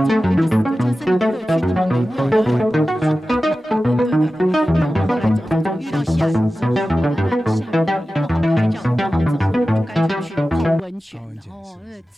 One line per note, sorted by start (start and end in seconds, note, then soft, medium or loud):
0.09 0.19 A3 loud
0.23 0.37 F#2 medium
0.37 0.46 E3 medium
0.51 0.60 A2 loud
0.65 0.74 C#4 medium
0.79 0.92 B2 medium
1.07 1.16 F#3 loud
1.21 1.30 A3 loud
1.48 1.58 E3 medium
1.62 1.76 F#2 medium
1.76 1.89 F#3 medium
1.90 2.03 B2 medium
2.18 2.31 C#3 medium
2.32 2.41 A3 loud
2.46 2.59 B2 medium
2.60 2.69 A3 medium
2.74 2.83 D#3 loud
2.88 2.97 F#4 medium
3.02 3.15 D#3 medium
3.29 3.38 B3 medium
3.43 3.52 D#4 loud
3.71 3.80 A3 medium
3.85 3.98 B2 medium
3.99 4.12 B3 medium
4.12 4.25 D#3 medium
4.40 4.53 F#3 medium
4.54 4.63 D#4 loud
4.68 4.81 E2 medium
4.82 4.91 D3 medium
4.95 5.05 G2 loud
5.09 5.18 B3 medium
5.23 5.37 A2 medium
5.51 5.60 E3 medium
5.65 5.74 G3 loud
5.93 6.02 D3 medium
6.07 6.20 E2 medium
6.21 6.34 E3 medium
6.34 6.48 A2 medium
6.62 6.75 B2 medium
6.76 6.85 G3 loud
6.90 7.03 E2 medium
7.04 7.13 D3 medium
7.18 7.27 G2 loud
7.32 7.41 B3 medium
7.46 7.59 A2 medium
7.73 7.82 E3 loud
7.88 7.97 G3 loud
8.15 8.24 D3 medium
8.29 8.42 E2 medium
8.43 8.56 E3 medium
8.57 8.70 A2 medium
8.85 8.98 B2 medium
8.98 9.08 G3 loud
9.12 9.25 E2 medium
9.26 9.35 D3 medium
9.40 9.49 G2 loud
9.54 9.63 B3 medium
9.68 9.81 A2 medium
9.96 10.05 E3 loud
10.09 10.19 G3 loud
10.37 10.46 D3 medium
10.51 10.64 E2 medium
10.65 10.78 E3 medium